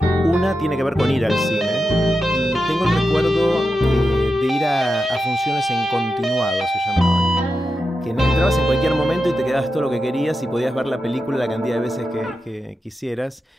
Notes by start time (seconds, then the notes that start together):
0.01 F1 F3 G3 A3 D#4 F#4 G4 A4
0.33 F4
0.95 G1 A3 D#4 G4 A4
1.27 F3 A3 D#4 G4 C5
1.61 D#5
1.89 A1 F3 A3 D#4 G4
2.22 C5
2.55 F4
2.84 A#1 A3 D#4 G4
3.48 A3 D#4 G4
3.81 C2 C3 A#3 B3 D#4 E4 F4 A4 A#4
4.49 G5
4.81 D#5
5.16 G5
6.23 D#5
6.61 G5
6.96 F2 F3 B3 D#4 F4
7.01 B5
7.37 C#4
7.77 F3 B3 D#4
8.16 C2 C3 A#3 C4 D4 E4 A4 C5
8.21 A#3 E4
8.26 A4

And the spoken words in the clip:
Una tiene que ver con ir al cine. Y tengo el recuerdo eh, de ir a, funciones en continuado, se llamaban. Que entrabas en cualquier momento y te quedabas todo lo que querías y podías ver la película la cantidad de veces que, quisieras.